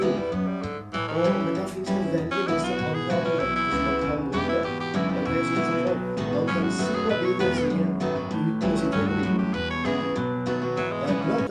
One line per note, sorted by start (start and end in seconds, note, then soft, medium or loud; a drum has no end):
0.00 0.29 E2 medium
0.00 0.31 E2 loud
0.00 0.16 D3 medium
0.00 0.16 G#3 medium
0.00 0.17 B3 medium
0.00 0.18 B3 medium
0.00 0.15 E4 loud
0.16 0.33 G3 medium
0.16 0.32 B3 medium
0.16 0.32 E4 medium
0.32 0.62 F#2 medium
0.32 0.48 B3 medium
0.47 0.64 G3 medium
0.62 0.93 G#2 medium
0.62 0.78 D3 medium
0.93 1.52 A2 medium
0.93 1.24 A2 medium
0.93 1.07 E3 loud
1.08 1.69 E3 loud
1.24 1.39 A1 medium
1.24 1.39 E3 medium
1.24 1.40 G3 medium
1.24 1.40 C#4 loud
1.24 1.39 E4 medium
1.40 1.56 C#4 soft
1.40 1.55 E4 medium
1.40 muted upright bass stroke soft
1.55 1.85 G1 medium
1.55 2.14 E2 medium
1.86 2.16 F#1 medium
1.86 2.01 E3 loud
1.86 2.01 G3 loud
1.86 2.02 C#4 medium
1.86 2.01 E4 loud
2.02 2.18 C#4 soft
2.02 2.17 E4 medium
2.18 2.32 E1 medium
2.18 2.76 E2 medium
2.31 2.49 C#4 loud
2.48 2.78 B1 loud
2.48 2.63 D3 loud
2.48 2.63 G#3 loud
2.48 2.63 B3 loud
2.48 2.63 E4 loud
2.64 2.79 B3 medium
2.64 2.79 E4 medium
2.64 2.95 F#4 loud
2.79 3.09 G#1 medium
2.79 3.37 B2 medium
2.94 3.11 G#4 medium
3.09 3.39 A1 medium
3.09 3.24 D3 medium
3.09 3.25 G#3 loud
3.09 3.25 B3 medium
3.09 3.23 E4 loud
3.09 3.24 F#4 medium
3.25 3.40 B3 medium
3.25 3.41 C#4 loud
3.25 3.40 E4 medium
3.39 3.70 B1 medium
3.39 3.68 E2 medium
3.39 3.99 E2 medium
3.39 3.68 B2 medium
3.39 3.55 E4 loud
3.56 4.15 E4 loud
3.70 4.01 C#2 loud
3.70 3.85 E2 medium
3.70 3.85 C#3 loud
3.70 3.86 D3 medium
3.70 3.86 G#3 medium
3.70 3.86 B3 loud
3.70 3.85 E4 loud
3.86 4.00 E2 medium
3.86 4.00 C#3 medium
3.86 4.02 B3 medium
3.86 4.01 E4 medium
4.01 4.32 D2 medium
4.01 4.29 E2 medium
4.01 4.60 B2 medium
4.01 4.29 C#3 medium
4.32 4.46 E2 medium
4.32 4.63 E2 loud
4.32 4.47 B2 loud
4.32 4.47 D3 medium
4.32 4.48 G#3 medium
4.32 4.48 B3 medium
4.32 4.47 E4 loud
4.32 4.48 G4 loud
4.48 4.62 E2 medium
4.48 4.62 B2 medium
4.48 4.64 B3 medium
4.48 4.63 E4 medium
4.63 5.22 E2 medium
4.63 4.91 E2 medium
4.63 4.93 G#2 medium
4.63 4.91 B2 medium
4.63 4.79 G4 loud
4.80 4.97 G4 loud
4.94 5.08 E2 medium
4.94 5.24 F#2 loud
4.94 5.08 C#3 loud
4.94 5.09 D3 loud
4.94 5.09 G#3 medium
4.94 5.09 B3 loud
4.94 5.08 E4 loud
4.94 5.12 E4 medium
5.09 5.24 E2 medium
5.09 5.24 C#3 medium
5.09 5.25 B3 medium
5.09 5.24 E4 medium
5.09 5.27 G4 loud
5.25 5.39 E2 medium
5.25 5.53 E2 medium
5.25 5.84 B2 medium
5.25 5.53 C#3 medium
5.25 5.85 E4 loud
5.55 5.70 C#2 medium
5.55 5.69 E2 medium
5.55 5.70 B2 medium
5.55 5.70 D3 medium
5.55 5.70 G#3 medium
5.55 5.71 B3 loud
5.55 5.70 E4 loud
5.71 5.85 E2 medium
5.71 5.85 B2 medium
5.71 5.86 B3 medium
5.71 5.86 E4 medium
5.71 muted upright bass stroke soft
5.86 6.16 B1 medium
5.86 6.14 B2 medium
5.86 6.45 B2 medium
5.86 6.14 F#3 medium
6.17 6.47 A1 loud
6.17 6.31 B2 medium
6.17 6.32 D#3 medium
6.17 6.31 G#3 medium
6.17 6.32 A3 loud
6.17 6.32 B3 loud
6.17 6.31 F#4 loud
6.32 6.46 B2 medium
6.32 6.46 G#3 medium
6.32 6.48 B3 medium
6.32 6.47 F#4 medium
6.47 6.78 G#1 medium
6.47 7.07 F#2 medium
6.47 6.75 B2 medium
6.47 6.75 G#3 loud
6.47 6.64 C#4 loud
6.63 6.96 F#4 medium
6.78 7.08 F#1 medium
6.78 6.92 B2 medium
6.78 6.93 D#3 medium
6.78 6.92 F#3 medium
6.78 6.93 A3 medium
6.78 6.94 B3 medium
6.78 6.92 F#4 loud
6.93 7.07 B2 medium
6.93 7.08 F#3 medium
6.93 7.09 B3 medium
6.93 7.08 F#4 medium
6.93 7.09 G#4 loud
7.08 7.39 F#1 medium
7.08 7.37 B2 medium
7.08 7.68 B2 medium
7.08 7.37 F#3 medium
7.08 7.26 B4 loud
7.24 7.40 C#5 loud
7.39 7.70 E1 medium
7.39 7.54 B2 medium
7.39 7.54 D#3 loud
7.39 7.54 G#3 loud
7.39 7.55 A3 medium
7.39 7.55 B3 loud
7.39 7.54 F#4 loud
7.39 7.70 B4 medium
7.55 7.69 B2 medium
7.55 7.69 G#3 medium
7.55 7.71 B3 medium
7.55 7.70 F#4 medium
7.70 8.00 F#1 medium
7.70 8.29 F#2 medium
7.70 7.98 B2 medium
7.70 7.98 G#3 medium
8.00 8.31 G#1 medium
8.00 8.15 B2 medium
8.00 8.16 D#3 medium
8.00 8.15 F#3 loud
8.00 8.16 A3 loud
8.00 8.16 B3 loud
8.00 8.14 F#4 loud
8.15 8.30 B2 medium
8.15 8.31 F#3 medium
8.15 8.32 B3 soft
8.15 8.31 F#4 medium
8.31 8.62 A1 medium
8.31 8.90 A2 medium
8.31 8.59 A2 medium
8.31 8.60 E3 medium
8.61 8.92 B1 loud
8.61 8.76 A2 loud
8.61 8.76 E3 loud
8.61 8.76 F#3 medium
8.61 8.77 G3 loud
8.61 8.77 C#4 medium
8.61 8.76 E4 loud
8.77 8.91 A2 medium
8.77 8.92 F#3 medium
8.77 8.93 C#4 soft
8.77 8.92 E4 medium
8.92 9.23 C#2 medium
8.92 9.22 G2 medium
8.92 9.20 A2 medium
8.92 9.21 F#3 medium
8.92 9.09 C#4 loud
9.07 9.38 F#4 loud
9.23 9.54 D2 medium
9.23 9.53 F#2 loud
9.23 9.38 A2 medium
9.23 9.38 E3 medium
9.39 9.53 A2 medium
9.39 9.53 E3 medium
9.39 9.56 G4 medium
9.54 10.12 E2 loud
9.54 9.82 E2 medium
9.54 9.84 E2 medium
9.54 9.82 B2 medium
9.54 9.69 B4 loud
9.70 9.87 C#5 loud
9.85 9.99 E2 loud
9.85 10.15 G#2 loud
9.85 9.99 C#3 medium
9.85 10.00 D3 medium
9.85 10.00 G#3 loud
9.85 10.00 B3 medium
9.85 9.99 E4 loud
9.85 10.15 G#4 medium
10.00 10.14 E2 medium
10.00 10.15 C#3 medium
10.00 10.16 B3 soft
10.00 10.15 E4 medium
10.16 10.74 B2 loud
10.16 10.44 B2 medium
10.16 10.46 B2 medium
10.16 10.44 F#3 medium
10.46 10.61 B2 medium
10.46 10.61 D#3 medium
10.46 10.77 D#3 loud
10.46 10.61 F#3 medium
10.46 10.61 A3 medium
10.46 10.61 B3 loud
10.46 10.60 F#4 loud
10.62 10.76 B2 medium
10.62 10.76 F#3 medium
10.62 10.77 B3 medium
10.62 10.77 F#4 medium
10.77 11.36 E2 medium
10.77 11.05 E2 medium
10.77 11.07 G#2 medium
10.77 11.05 B2 medium
10.77 10.93 F#3 loud
10.92 11.08 G#3 medium
11.06 11.38 B1 loud
11.06 11.22 E2 medium
11.06 11.22 C#3 loud
11.06 11.22 D3 medium
11.06 11.22 G#3 loud
11.06 11.23 B3 medium
11.06 11.23 B3 loud
11.06 11.21 E4 loud
11.22 11.37 E2 medium
11.22 11.37 C#3 medium
11.22 11.38 B3 soft
11.22 11.47 C#4 medium
11.22 11.38 E4 medium
11.38 11.47 G#1 medium
11.38 11.47 E2 medium
11.38 11.47 B2 loud
11.38 11.47 C#3 medium